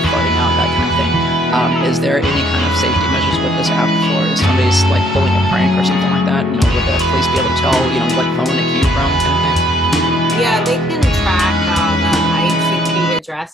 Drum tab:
HH |------|------|------|xxxxxx|
SD |------|------|------|---o--|
BD |------|------|------|o-----|

HH |xxxxxx|xxxxxx|
SD |---o--|---o--|
BD |o-----|o-----|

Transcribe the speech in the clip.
flooding out that kind of thing. Um, is there any kind of safety measures with this app or is somebody's like pulling a prank or something like that? You know would the police be able to tell you know what phone it came from kind of thing? Yeah they can track uh, the i2p address